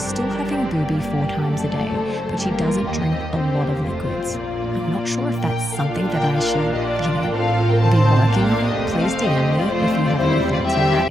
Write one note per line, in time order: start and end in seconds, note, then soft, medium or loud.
0.00 1.43 G1 medium
0.00 1.43 G2 medium
0.00 0.51 D4 soft
0.00 0.97 G4 medium
0.00 0.51 A#4 medium
0.50 0.75 C4 medium
0.50 1.44 D5 soft
0.74 1.45 A#3 medium
0.98 1.45 G4 medium
1.46 2.38 F#1 medium
1.46 2.38 F#2 medium
1.46 1.67 A3 medium
1.46 2.40 A4 medium
1.46 1.92 D5 medium
1.69 2.38 A3 medium
1.93 2.40 C5 medium
2.39 2.88 G1 medium
2.39 2.88 G2 medium
2.39 2.86 A#3 medium
2.39 2.64 G4 medium
2.39 2.87 A#4 medium
2.64 2.87 F4 medium
2.87 3.82 D#2 medium
2.87 3.83 D#2 medium
2.87 2.95 A#3 medium
2.87 3.34 G4 medium
2.87 3.35 D#5 medium
3.12 3.20 C4 medium
3.35 3.59 C4 medium
3.35 3.83 G4 medium
3.35 3.83 C5 medium
3.60 3.84 A#3 medium
3.84 4.33 F1 medium
3.84 4.34 F2 medium
3.84 4.09 A3 medium
3.84 4.33 F4 soft
3.84 4.33 C5 medium
4.09 4.34 C4 medium
4.34 5.64 A#1 soft
4.34 5.64 A#2 medium
4.34 5.66 A#3 medium
4.34 5.34 F4 soft
4.34 5.36 D5 soft
5.36 5.72 A#4 medium
5.36 5.72 G5 medium
5.74 6.11 A4 soft
5.74 6.11 F5 medium
5.86 7.29 A#1 medium
5.86 7.29 A#2 medium
5.86 6.32 D4 medium
5.86 6.32 F4 medium
6.11 6.34 A#4 medium
6.11 6.35 G5 medium
6.35 6.83 D4 medium
6.35 6.83 F4 medium
6.35 6.72 A#4 medium
6.35 6.72 F5 medium
6.72 6.85 G4 medium
6.72 6.85 D#5 medium
6.84 7.32 D4 medium
6.84 7.21 F4 medium
6.84 7.32 F4 medium
6.84 7.21 D5 medium
7.21 7.33 A#4 medium
7.21 7.26 G5 medium
7.33 8.27 A1 medium
7.33 8.27 A2 medium
7.33 7.79 C4 medium
7.33 7.79 F4 medium
7.33 7.69 A4 medium
7.33 7.68 F5 medium
7.69 7.74 A#4 medium
7.69 7.81 G5 medium
7.81 8.28 C4 medium
7.81 7.89 F4 medium
7.81 8.28 C5 medium
7.81 8.28 A5 medium
8.04 8.12 D#4 soft
8.28 8.75 A#1 medium
8.28 8.75 A#2 medium
8.28 8.76 A#3 medium
8.28 8.75 D4 medium
8.28 8.64 A#4 medium
8.28 8.36 F5 medium
8.36 8.43 G5 medium
8.43 8.64 F5 medium
8.64 9.00 G4 medium
8.64 9.00 D#5 medium
8.76 10.14 F1 medium
8.76 10.14 F2 medium
8.76 9.68 A3 medium
8.76 9.68 C4 medium
8.99 9.08 A4 medium
8.99 9.23 F5 medium
9.22 9.57 G4 medium
9.22 9.58 D#5 medium
9.58 9.63 F4 medium
9.58 9.70 D5 medium
9.69 10.16 A3 medium
9.69 10.15 C4 medium
9.69 10.04 F4 medium
9.69 10.05 C5 medium
10.05 10.10 F4 medium
10.05 10.17 D5 medium
10.16 11.09 E1 medium
10.16 11.09 E2 medium
10.16 10.63 G3 medium
10.16 10.63 C4 medium
10.16 10.52 E4 medium
10.16 10.52 C5 medium
10.52 10.57 F4 medium
10.52 10.58 D5 medium
10.64 11.09 G3 medium
10.64 11.09 C4 medium
10.64 11.09 G4 medium
10.64 11.09 E5 medium